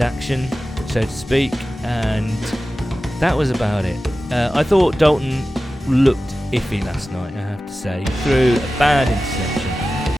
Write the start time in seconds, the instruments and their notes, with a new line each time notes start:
Already playing: clean electric guitar D4
0.01 fingered electric bass D1, clean electric guitar D2 A2 D3 A3 F#4, kick, open hi-hat
0.26 fingered electric bass D1, open hi-hat
0.51 fingered electric bass D1, clean electric guitar D2 A2 D3 A3 F#4, snare, open hi-hat
0.77 fingered electric bass D1, kick, open hi-hat
0.90 kick
1.02 fingered electric bass D1, clean electric guitar A2 D3 A3 F#4, kick, open hi-hat
1.27 fingered electric bass D1, clean electric guitar D3 A3 F#4, open hi-hat
1.52 fingered electric bass B1, clean electric guitar A2 D3 A3 F#4, snare, open hi-hat
1.78 fingered electric bass D1, clean electric guitar D3 A3 F#4, open hi-hat
2.02 fingered electric bass A#1, clean electric guitar A#2 F3 A#3 D4 F4 A#4, kick, open hi-hat
2.28 fingered electric bass A#1, open hi-hat
2.41 snare
2.53 fingered electric bass A#1, clean electric guitar A#2 F3 A#3 D4 F4 A#4, snare, open hi-hat
2.78 fingered electric bass A#1, kick, open hi-hat
2.91 kick
3.03 fingered electric bass A#1, clean electric guitar A#3 D4 F4 A#4, kick, open hi-hat
3.29 fingered electric bass A#1, clean electric guitar A#3 D4 F4 A#4, kick, open hi-hat
3.53 fingered electric bass A#1, clean electric guitar A#3 D4 F4 A#4, snare, open hi-hat
3.79 fingered electric bass A#1, clean electric guitar A#3 D4 F4 A#4, open hi-hat
4.04 fingered electric bass D#1, clean electric guitar D#2 A#2 D#3 G3 G4, kick, open hi-hat
4.30 fingered electric bass D#1, open hi-hat
4.55 fingered electric bass D#1, clean electric guitar D#2 A#2 D#3 G3 G4, snare, open hi-hat
4.80 fingered electric bass D#1, kick, open hi-hat
4.93 kick
5.05 fingered electric bass D#1, clean electric guitar A#2 D#3 G3 G4, kick, open hi-hat
5.30 fingered electric bass D#1, clean electric guitar D#3 G3 G4, open hi-hat
5.55 fingered electric bass C2, clean electric guitar D#3 G3 G4, snare, open hi-hat
5.80 fingered electric bass D#1, clean electric guitar D#3 G3 G4, open hi-hat
6.05 fingered electric bass G1, clean electric guitar G2 D3 G3 B3 D4 G4, kick, open hi-hat
6.30 fingered electric bass G1, open hi-hat
6.55 fingered electric bass G1, clean electric guitar G2 D3 G3 B3 D4 G4, snare, open hi-hat
6.82 fingered electric bass G1, kick, open hi-hat
6.94 kick
7.06 clean electric guitar G3 B3 D4 G4
7.31 clean electric guitar G3 B3 D4 G4
7.56 clean electric guitar G3 B3 D4 G4
7.81 clean electric guitar G3 B3 D4 G4
8.06 fingered electric bass D1, overdriven electric guitar D2 A2 D3 A3 F#4, kick, crash
8.31 overdriven electric guitar D3 A3 F#4, kick, open hi-hat
8.56 fingered electric bass D1, overdriven electric guitar D2 A2 D3 A3 F#4, snare, open hi-hat
8.82 fingered electric bass D1, lead electric guitar D5, open hi-hat
9.06 fingered electric bass D1, lead electric guitar F#5, kick, open hi-hat
9.31 fingered electric bass D1, overdriven electric guitar D3 A3 F#4, open hi-hat
9.55 fingered electric bass D1, overdriven electric guitar A2 D3 A3 F#4, snare, open hi-hat
9.79 fingered electric bass F#1, overdriven electric guitar A3 F#4, lead electric guitar A5, open hi-hat
9.84 overdriven electric guitar D3
10.06 fingered electric bass F1, overdriven electric guitar F2 C3 F3 A3 C4 F4, kick, open hi-hat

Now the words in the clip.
action, so to speak, and that was about it. Uh, I thought Dalton looked iffy last night. I have to say, he threw a bad interception.